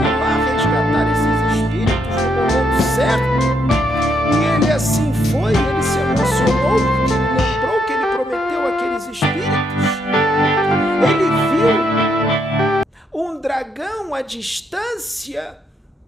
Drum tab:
CC |------|------|------|------|
HH |------|xxxxxx|xxxxxx|xxxxxx|
SD |------|---o--|---o--|---o--|
BD |------|o--o--|o-----|o--o--|

CC |x-----|------|------|
HH |------|------|------|
SD |------|------|------|
BD |o-----|------|------|